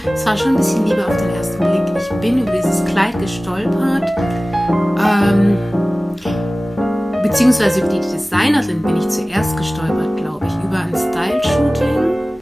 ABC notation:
X:1
M:4/4
L:1/8
Q:"Swing" 1/4=116
K:Ebmix
V:1 name="Grand piano"
c B2 c d2 e d- | d e f2 z3 _f | f a c' g3 z2 | z2 f e d c2 z |
z8 | z2 f e =d c2 z |]
V:2 name="Grand piano" clef=bass
E,,2 [F,G,DE] z [B,,,B,,]2 [F,G,DE] z | B,,,2 [F,G,DE] z B,,,2 [F,G,DE] z | B,,,2 [F,G,DE] z [B,,,B,,]2 [F,G,DE] z | [B,,,B,,]2 [A,B,D] z E,,2 [G,DEF] z |
A,,2 [A,B,C_G] z E,,2 [A,B,CG] z | =A,,,2 [=A,C^F] z [E,,,E,,]2 [A,CF] z |]